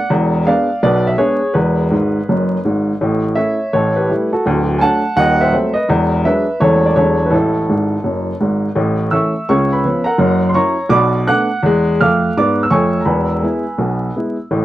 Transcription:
upright piano
Already playing: F#5
0.10 E1 E2
0.47 G#3 B3 D4 D5 F5
0.83 B1 B2 B4 D5
1.07 E5
1.17 G#3 B3 D4 G#4 C#5
1.54 E1 E2 G#4 B4
1.91 G#1 G#2
2.29 F#1 F#2
2.65 G#1 G#2
3.01 A1 A2
3.35 A3 C#4 E4 C#5 E5
3.73 A1 A2 A4 C#5
3.96 G4 B4
4.09 G3 A3 E4
4.33 F#4 A4
4.46 D1 D2
4.79 F#3 A3 D4 F#5 G#5 A5
5.16 D#1 D#2 D#5 F#5
5.41 C5 E5
5.52 F#3 A3 C4
5.74 B4 D#5
5.89 E1 E2
6.25 F#3 G#3 D4 B4 E5
6.60 E1 E2 E3 A3 C#4 A4 C#5
6.86 D5
6.96 E1 E2 F#3 G#3 D4 A4 C#5
7.26 B4
7.30 A1 A2 E4 A4
7.69 G#1 G#2
8.04 F#1 F#2
8.41 G#1 G#2
8.75 A1 A2
9.11 E3 A3 C#4 E5 C#6 E6
9.49 C#2 C#3 C#5 C#6
9.73 B4 B5
9.85 F3 B3 C#4
10.04 A#4 F#5 A#5
10.18 F#1 F#2
10.49 C6
10.54 F#3 C#4 E4 C#5 A#5 C#6
10.89 B1 B2 D5 B5 D6
11.27 A3 B3 D4 F#5 D6 F#6
11.63 E2 G#3
12.01 F2 A3 F5 D6 F6
12.37 G#2 B3 D5 D6
12.63 E6
12.70 F2 A3 C#5 G#5 C#6
13.01 A#5
13.05 E1 E2 B4 G#5 B5
13.43 G#3 B3 E4
13.78 B1 B2
14.16 G#3 B3 E4
14.51 A1 A2

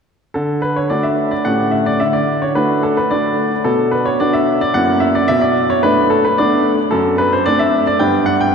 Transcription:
grand piano
0.34 D3 A4
0.62 B4
0.76 C#5
0.90 A3 D4 F#4 D5
1.03 E5
1.31 D5
1.45 A2 A3 C#4 G4 F#5
1.71 E5
1.86 D5
2.00 D3 E5
2.13 D5
2.42 C#5
2.55 A3 D4 F#4 B4
2.83 A4
2.97 B4
3.11 A3 D4 F#4 D5
3.64 B2 A4
3.91 B4
4.06 C#5
4.20 B3 D4 F#4 D5
4.33 E5
4.61 D5
4.74 F#2 A#3 C#4 E4 F#5
5.00 E5
5.15 D5
5.28 B2 E5
5.41 D5
5.70 C#5
5.83 A3 B3 D4 B4
6.10 A4
6.25 B4
6.38 A3 B3 D4 D5
6.91 F#2 A4
7.18 B4
7.32 C5
7.46 A3 C4 D4 D5
7.59 E5
7.87 D5
7.99 G2 B3 D4 G5
8.26 F#5
8.41 G5

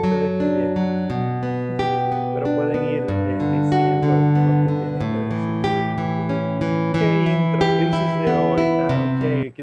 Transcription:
nylon-string guitar
Already playing: F#2 A4
0.04 F#3
0.40 D4
0.76 F#3
1.10 B2
1.43 B3
1.79 G4
2.12 B3
2.45 D4
2.74 B3
3.08 G2
3.40 D3
3.72 F#4
4.03 D3
4.35 B3
4.68 D3
5.01 A2
5.31 E3
5.64 G4
5.98 E3
6.29 C#4
6.61 E3
6.94 E3
7.26 E4
7.61 G4
7.93 E4
8.27 B3
8.58 E4
8.89 C3
9.21 G3

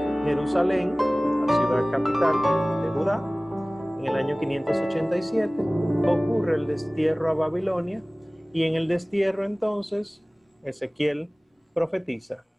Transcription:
grand piano
Already playing: C2 D4 A4 F#5 A5
0.05 A3
0.28 D4
0.52 F#4
0.76 D4
0.99 A3 C5 C6
1.24 D4
1.48 A#1 D5 A#5 D6
1.73 G4
1.97 D4
2.06 E6
2.15 D6
2.20 G4
2.25 C6
2.34 D6
2.44 A1 C#5 A5 C#6
2.69 E4
2.97 G3
3.23 E4
3.52 G3
3.80 E4
4.08 G3 A4 A5
4.38 E4
4.67 G3 E4 C#5 E5
5.01 E4
5.36 D4
5.59 D1
5.67 A1
5.72 F3 E4
5.82 A3
5.90 D4
5.97 F4
6.04 D5

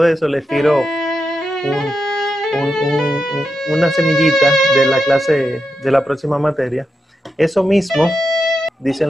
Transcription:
violin
0.50 E4
0.58 D4
0.65 E4
1.42 F#4
1.72 G#4
1.81 A4
1.87 G#4
2.44 A4
2.53 G#4
2.59 A4
2.99 B4
3.45 C#5
7.90 E5
7.94 D5
8.04 E5

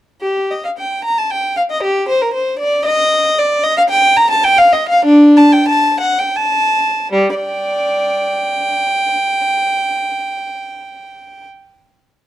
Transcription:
violin
0.21 G4
0.51 D#5
0.65 F5
0.78 G5
1.04 A#5
1.18 A5
1.30 G5
1.57 F5
1.71 D#5
1.83 G4
2.08 C5
2.22 A#4
2.34 C5
2.59 D5
2.86 D#5
3.38 D5
3.63 D#5
3.77 F5
3.90 G5
4.16 A#5
4.30 A5
4.44 G5
4.58 F5
4.73 D#5
4.89 F5
5.05 D4
5.37 A5
5.53 G5
5.68 A5
6.00 F#5
6.19 G5
6.36 A5
7.12 G3
7.34 D5 G5

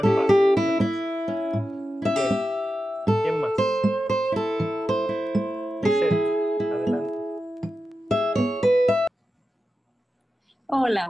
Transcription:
steel-string acoustic guitar
0.03 A2 C#4 E4 G4 A4
0.29 G4
0.57 E4
0.80 C#4 E4
1.28 C#4
1.53 A2
2.02 E4 E5
2.16 G4
2.30 C#4
3.07 A2 A4
3.58 C5
3.84 A3
4.10 C5
4.32 E4
4.36 A4
4.60 E3
4.89 C5
5.09 E4
5.35 A3
5.83 C#4 G#4
6.10 E3 E4
6.60 E4
6.87 B3
7.63 E3
8.11 G#4 E5
8.35 B3 C#5
8.63 B4
8.88 E5

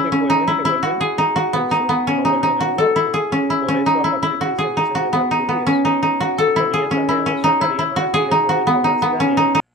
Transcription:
koto
Already playing: B3 C#4 E4 F#4 G#4
0.12 C#4
0.30 D#4
0.48 E4
0.65 E4
0.83 F#4
1.01 G#4
1.18 D#4
1.36 F#4
1.53 B3
1.71 D#4
1.89 B3
2.07 C#4
2.25 D#4
2.43 D#4
2.60 F#4
2.78 A4
2.96 E4
3.14 G#4
3.32 C#4
3.50 E4
3.68 C#4
3.86 D#4
4.04 E4
4.23 E4
4.41 F#4
4.58 G#4
4.77 D#4
4.95 F#4
5.13 B3
5.31 D#4
5.49 B3
5.67 C#4
5.85 D#4
6.03 D#4
6.20 F#4
6.38 A4
6.56 E4
6.73 G#4
6.91 C#4
7.09 E4
7.26 C#4
7.44 D#4
7.61 E4
7.79 E4
7.96 F#4
8.14 G#4
8.31 D#4
8.49 F#4
8.67 B3
8.84 D#4
9.02 B3
9.20 C#4
9.37 D#4
9.55 D#4

